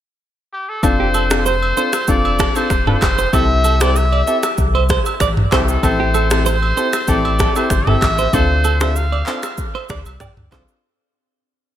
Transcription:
0.53 G4
0.69 A4
0.83 F1 C4 D4 F4 A4 C5, kick, high agogo, shaker
1.00 G4
1.14 A4, high agogo, shaker
1.30 C4 D4 F4 A4, finger snap, cross-stick, shaker
1.46 C5, shaker
1.62 high agogo
1.77 C4 D4 F4 A4 C5, shaker
1.93 finger snap, cross-stick, high agogo, shaker
2.08 F1 C4 D4 F4 A4 D5, kick, shaker
2.25 high agogo
2.39 A4, finger snap, kick, cross-stick, shaker
2.55 C4 D4 F4 A4 C5, high agogo, shaker
2.70 E1, finger snap, kick, cross-stick, shaker
2.87 C4 D4 F4 A4 C5, mid tom
3.01 F1, finger snap, kick, cross-stick, clap, high agogo, shaker
3.18 C5, shaker
3.33 C2 C4 E4 G4 A4 E5, kick, high agogo, shaker
3.64 A4, high agogo, shaker
3.80 C4 E4 G4 A4 C5 D5, finger snap, cross-stick, shaker
3.96 E5, shaker
4.12 D5, high agogo
4.27 C4 E4 G4 A4 E5, shaker
4.43 finger snap, cross-stick, high agogo, shaker
4.58 C2, kick, shaker
4.75 C5, high agogo
4.89 C5, finger snap, kick, cross-stick, shaker
5.05 high agogo, shaker
5.20 A1 D5, finger snap, kick, cross-stick, shaker
5.37 mid tom
5.51 C2 C4 E4 G4 A4 C5, finger snap, kick, cross-stick, clap, high agogo, shaker
5.68 A4, shaker
5.83 A1 C4 E4 G4 A4 C5, kick, high agogo, shaker
6.00 G4
6.14 A4, high agogo, shaker
6.30 C4 E4 G4 A4, finger snap, cross-stick, shaker
6.46 C5, shaker
6.62 high agogo
6.77 C4 E4 G4 A4 C5, shaker
6.93 finger snap, cross-stick, high agogo, shaker
7.08 A1 C4 E4 G4 A4 D5, kick, shaker
7.25 high agogo
7.39 A4, finger snap, kick, cross-stick, shaker
7.55 C4 E4 G4 A4 C5, high agogo, shaker
7.70 G1, finger snap, kick, cross-stick, shaker
7.87 C4 E4 G4 A4 E5, mid tom
8.01 A1, finger snap, kick, cross-stick, clap, high agogo, shaker
8.18 C5, shaker
8.33 D2 C4 D4 F4 A4 C5, kick, high agogo, shaker
8.64 A4, high agogo, shaker
8.80 C4 D4 F4 A4 C5 E5, finger snap, cross-stick, shaker
8.96 F5, shaker
9.12 D5, high agogo
9.26 C4 D4 F4 A4 C5, clap, shaker
9.43 finger snap, cross-stick, high agogo, shaker
9.58 kick, shaker
9.75 C5, high agogo
9.89 D2 D5, finger snap, kick, cross-stick, shaker
10.05 C2, high agogo, shaker
10.20 D5, finger snap, kick, cross-stick, mid tom, low woodblock, shaker
10.37 D2, mid tom
10.51 C2 C4 D4 F4 A4 C5, finger snap, kick, cross-stick, clap, high agogo, shaker
10.68 shaker

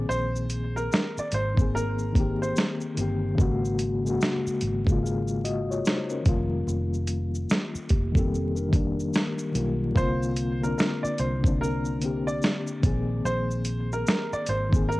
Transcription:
Already playing: D#3 A#3 C4 G#4
0.09 A#1 C5, shaker
0.36 shaker
0.50 closed hi-hat, shaker
0.76 A#4, shaker
0.92 A#4, snare, shaker
1.18 D5, muted fingered electric bass stroke, shaker
1.32 G#1 C5, closed hi-hat, shaker
1.55 D#3 A#3, kick
1.59 C4 G#4, shaker
1.75 A#4, shaker
1.99 shaker
2.13 D#3 A#3, kick, closed hi-hat, shaker
2.17 C4 G4
2.42 C5, shaker
2.56 snare, shaker
2.81 shaker
2.95 G1 D#3 A#3, closed hi-hat, shaker
2.99 C4 G4
3.35 G#1 C#3 G#3, kick
3.39 A#3 F#4, shaker
3.65 shaker
3.79 closed hi-hat, shaker
4.03 C#3 G#3, shaker
4.08 A#3 F#4
4.21 snare, shaker
4.47 muted fingered electric bass stroke, shaker
4.61 G#1, closed hi-hat, shaker
4.85 C#3 G#3, kick, shaker
4.90 A#3 F4
5.04 G#4 F5, shaker
5.28 shaker
5.45 F#4 D#5, closed hi-hat, shaker
5.71 F4 C#5, shaker
5.85 D#4 C5, snare, shaker
6.10 C#4 A#4, shaker
6.22 F1 D#3 G3, kick, closed hi-hat, shaker
6.27 A#3 F4
6.67 F1, shaker
6.94 shaker
7.07 closed hi-hat, shaker
7.35 shaker
7.50 snare, shaker
7.75 muted fingered electric bass stroke, shaker
7.89 F1 A#3 G4, kick, closed hi-hat, shaker
8.12 D#3 G3 A4, kick
8.17 A#3 C4 G4, shaker
8.35 shaker
8.56 D4 A#4, shaker
8.69 D#3 G3, kick
8.73 A#3 D4, closed hi-hat, shaker
9.00 shaker
9.14 snare, shaker
9.39 shaker
9.51 B1 D#3 G3, closed hi-hat, shaker
9.56 A#3 F4
9.92 C2 D3 A#3, kick
9.97 C4 F4 C5, shaker
10.23 shaker
10.36 closed hi-hat, shaker
10.60 D3 A#3 A#4
10.64 C4 D4, shaker
10.78 A#4, snare, shaker
11.03 D5, muted fingered electric bass stroke, shaker
11.18 C2 C5, closed hi-hat, shaker
11.41 D3 A#3, kick
11.46 C4 D4, shaker
11.61 A#4, shaker
11.85 shaker
11.99 D3 A#3, closed hi-hat, shaker
12.03 C4 G4
12.27 D5, shaker
12.42 snare, shaker
12.67 shaker
12.80 A#1 D3 A#3, kick, closed hi-hat, shaker
12.84 D#3 C4 G#4
13.25 A#1 C5, shaker
13.51 shaker
13.65 closed hi-hat, shaker
13.93 A#4, shaker
14.07 A#4, snare, shaker
14.33 D5, muted fingered electric bass stroke, shaker
14.46 G#1 C5, closed hi-hat, shaker
14.69 D#3 A#3, kick
14.74 C4 G#4, shaker
14.89 A#4, shaker

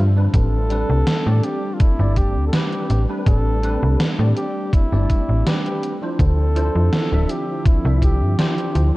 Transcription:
Already playing: G2 D3 F3 C4 D4 F4 C5 E5
0.16 G3 C4 D4 B4
0.34 A1 A3 G4 A4, kick, closed hi-hat
0.70 G3 C4 D4 B4, closed hi-hat
0.90 C2
1.07 snare, closed hi-hat
1.25 A2 G3 C4 D4 D5
1.43 G4, closed hi-hat
1.74 F4
1.80 G1 E4, kick, closed hi-hat
1.99 G1 G3 C4 D4 D5
2.16 G4, kick, closed hi-hat
2.36 D2
2.47 A4
2.52 G3 C4 D4 G4 B4, snare, closed hi-hat
2.73 closed hi-hat
2.90 A1, closed hi-hat
3.08 G3 C4 D4 B4
3.26 A1 A4, kick, closed hi-hat
3.62 G3 C4 D4 B4, closed hi-hat
3.83 C2
4.00 snare, closed hi-hat
4.18 A2 G3 C4 D4 D5
4.37 G4, closed hi-hat
4.73 E4, kick, closed hi-hat
4.92 G1 G3 C4 D4 D5
5.09 kick, closed hi-hat
5.29 A1
5.45 G3 C4 D4 G4 B4, snare, closed hi-hat
5.66 closed hi-hat
5.83 closed hi-hat
6.01 F3 D4 E4 C5
6.19 D2 D3 F3 C4 E4 A4, kick, closed hi-hat
6.55 F3 D4 E4 C5, closed hi-hat
6.75 F2
6.93 snare, closed hi-hat
7.11 D1 F3 D4 E4 E5
7.29 G4, closed hi-hat
7.65 C2 E4, kick, closed hi-hat
7.84 C2 F3 D4 E4 E5
8.02 G4, kick, closed hi-hat
8.22 G2
8.38 F3 D4 E4 G4 C5, snare, closed hi-hat
8.58 closed hi-hat
8.75 D2, closed hi-hat

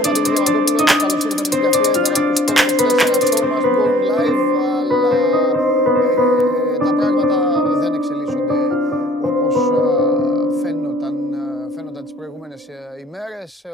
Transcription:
Already playing: C4 D#4 C5 D#5
0.04 D4 D5, closed hi-hat
0.15 closed hi-hat
0.25 C4 C5, closed hi-hat
0.36 closed hi-hat
0.46 D4 D5, closed hi-hat
0.67 closed hi-hat
0.79 D#4 D#5, closed hi-hat
0.89 D4, clap, closed hi-hat
1.00 closed hi-hat
1.10 closed hi-hat
1.21 closed hi-hat
1.31 closed hi-hat
1.38 closed hi-hat
1.45 closed hi-hat
1.52 C4 C5, closed hi-hat
1.73 D4 D5, closed hi-hat
1.84 closed hi-hat
1.94 F4 F5, closed hi-hat
2.05 closed hi-hat
2.15 D4 D5, closed hi-hat
2.37 closed hi-hat
2.48 C4 C5, closed hi-hat
2.58 clap, closed hi-hat
2.69 closed hi-hat
2.79 B3 B4, closed hi-hat
2.90 closed hi-hat
3.00 C4 C5, clap, closed hi-hat
3.07 closed hi-hat
3.14 closed hi-hat
3.21 D4 D5, closed hi-hat
3.27 closed hi-hat
3.32 closed hi-hat
3.37 closed hi-hat
3.42 C4 C5
3.64 B3 B4
3.84 C4 C5
4.17 D4 D5
4.27 C4 C5
4.90 B3 B4
5.11 C4 C5
5.32 D#4 D#5
5.54 C4 C5
5.86 B3 B4
5.95 C4 C5
6.17 B3 B4
6.38 C4 C5
6.80 D4 D5
7.02 C4 C5
7.22 D4 D5
7.55 D#4 D#5
7.65 D4 D5
8.28 C4 C5
8.49 D4 D5
8.70 F4 F5
8.91 D4 D5
9.24 C4 C5
9.55 B3 B4
9.76 C4 C5
9.98 D4 D5
10.18 C4

